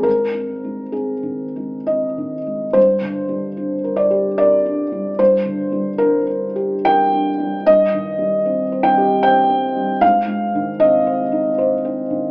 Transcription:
\new Staff \with { instrumentName = "Felt piano" } { \time 3/4 \key g \phrygian \tempo 4 = 74 << { bes'4 aes'4 ees''4 | c''4. d''8 d''4 | c''4 bes'4 g''4 | ees''4. g''8 g''4 |
f''4 ees''4 r4 | } \\ { \tuplet 3/2 { aes,8 c'8 aes8 c'8 ees8 aes8 c'8 ees8 aes8 } | \tuplet 3/2 { g,8 d8 g8 d'8 bes'8 g'8 bes'8 d'8 g8 } | \tuplet 3/2 { g,8 d8 g8 d'8 bes'8 g'8 bes'8 d'8 g8 } | \tuplet 3/2 { g,8 ees8 g8 c'8 c''8 g'8 c''8 c'8 g8 } |
\tuplet 3/2 { aes,8 aes8 ees8 c'8 c''8 ees'8 c''8 c'8 ees8 } | } >> }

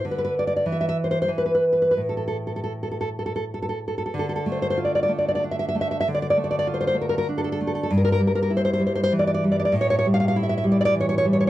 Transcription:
\new Staff \with { instrumentName = "Nylon-string guitar" } { \time 3/4 \key a \minor \tempo 4 = 96 << { r32 b'32 b'32 b'32 r32 d''32 d''32 d''32 r32 e''32 e''32 e''32 r32 c''32 c''32 c''32 r32 b'32 b'32 b'32 r32 b'32 b'32 b'32 | r32 a'32 a'32 a'32 r32 a'32 a'32 a'32 r32 a'32 a'32 a'32 r32 a'32 a'32 a'32 r32 a'32 a'32 a'32 r32 a'32 a'32 a'32 | \key d \minor r32 a'32 a'32 a'32 r32 c''32 c''32 c''32 r32 d''32 d''32 d''32 r32 d''32 d''32 d''32 r32 e''32 e''32 e''32 r32 e''32 e''32 e''32 | r32 d''32 d''32 d''32 r32 d''32 d''32 d''32 r32 c''32 c''32 c''32 r32 bes'32 bes'32 bes'32 r32 a'32 a'32 a'32 r32 a'32 a'32 a'32 |
r32 bes'32 bes'32 bes'32 r32 bes'32 bes'32 bes'32 r32 c''32 c''32 c''32 r32 c''32 c''32 c''32 r32 d''32 d''32 d''32 r32 d''32 d''32 d''32 | r32 cis''32 cis''32 cis''32 r32 f''32 f''32 f''32 r32 e''32 e''32 e''32 r32 d''32 d''32 d''32 r32 cis''32 cis''32 cis''32 r32 cis''32 cis''32 r32 | } \\ { d4 e4 e4 | a,2. | d8 a8 f'8 a8 d'8 a8 | d8 a8 f'8 a8 d'8 a8 |
g,8 g8 e'8 g8 e8 g8 | a,8 g8 e'8 g8 e8 g8 | } >> }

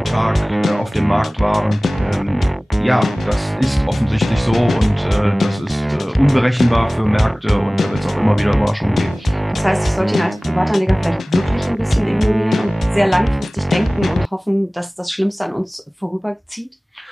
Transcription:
<<
  \new Staff \with { instrumentName = "Fingered electric bass" } { \clef bass \time 4/4 \key gis \phrygian \tempo 4 = 101 gis,,8. gis,8 r16 dis,8 r16 gis,,8 r16 fis,,8. fis,,16~ | fis,,16 r16 gis,8. gis,,8. cis,8 cis,8 b,,8 gis,,8 | g,,8. g,8 r16 d,8 r16 g,,8 r16 e,,8. e,,16~ | e,,16 r16 g,8. g,,8. cis,8 r16 e,,8 r16 gis,,8 |
gis,,8. gis,8 r16 dis,8 r16 gis,,8 r16 fis,,8. gis,,16 | a,,8 a,8. a,,8. cis,8 r16 fis,,16 dis,16 e,,16 fis,,16 gis,,16 | }
  \new DrumStaff \with { instrumentName = "Drums" } \drummode { \time 4/4 hh8 <hh bd>8 <hh sn>8 hh8 hh16 bd16 hh16 sn16 <hh sn>16 bd16 hh8 | <hh bd>8 <hh bd>8 <hh sn>16 sn16 <hh bd>8 hh16 bd16 <hh sn>8 <hh sn>16 bd16 sn16 sn16 | <hh bd>8 <hh bd>8 <hh sn>8 hh8 hh16 bd16 hh8 <hh sn>16 bd16 hh8 | <hh bd>8 <hh bd>8 <hh sn>16 sn16 hh8 hh16 bd16 hh8 <hh sn>8 <hh bd>8 |
hh8 <hh bd>8 <hh sn>8 hh8 hh16 bd16 hh16 sn16 <hh sn>16 bd16 hh8 | <hh bd>8 <hh bd>8 <hh sn>8 <hh bd>8 hh16 bd16 <hh sn>8 <hh sn>16 bd16 sn16 tomfh16 | }
>>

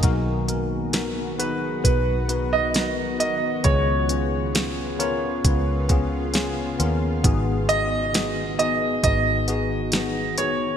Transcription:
<<
  \new Staff \with { instrumentName = "Grand piano" } { \time 4/4 \key ces \lydian \tempo 4 = 67 r4. b'8 b'8. dis''8. dis''8 | des''4. des''2 r8 | r8 ees''4 ees''8 ees''4. des''8 | }
  \new Staff \with { instrumentName = "Tine electric piano" } { \time 4/4 \key ces \lydian <b dis' fis' ais'>8 <b dis' fis' ais'>8 <b dis' fis' ais'>8 <b dis' fis' aes'>8 <b dis' fis' b'>8 <b dis' fis' b'>8 <b dis' fis' ais'>8 <b dis' fis' ais'>8 | <ces' des' f' aes'>8 <ces' des' f' aes'>8 <ces' des' f' aes'>8 <ces' des' f' bes'>8 <ces' des' f' ces''>8 <ces' des' f' aes'>8 <ces' des' f' aes'>8 <ces' des' f' bes'>8 | <ces' ees' ges' aes'>8 <ces' ees' ges' aes'>8 <ces' ees' ges' aes'>8 <ces' ees' ges' aes'>8 <ces' ees' ges' aes'>8 <ces' ees' ges' aes'>8 <ces' ees' ges' aes'>8 <ces' ees' ges' aes'>8 | }
  \new Staff \with { instrumentName = "Tine electric piano" } { \clef bass \time 4/4 \key ces \lydian b,4. r2 r8 | des4. r2 r8 | aes,4. r2 r8 | }
  \new Staff \with { instrumentName = "Ambient pad" } { \time 4/4 \key ces \lydian << { <dis fis fis'>1 | <des f'>1 | <ees ges'>1 | } \\ { b1 | ces'2 ces'2 | ces'1 | } >> }
  \new Staff \with { instrumentName = "Fingered electric bass" } { \clef bass \time 4/4 \key ces \lydian b,,2 b,,4. aes,,8 | des,2 des,4. ees,8 | aes,,2 aes,,4. f,,8 | }
  \new DrumStaff \with { instrumentName = "Drums" } \drummode { \time 4/4 <hh bd>8 hh8 <hh sn>8 hh8 <hh bd>8 hh8 <hh sn>8 hh8 | <hh bd>8 hh8 <hh sn>8 hh8 <hh bd>8 <hh bd>8 <hh sn>8 hh8 | <hh bd>8 hh8 <hh sn>8 hh8 <hh bd>8 hh8 <hh sn>8 hh8 | }
>>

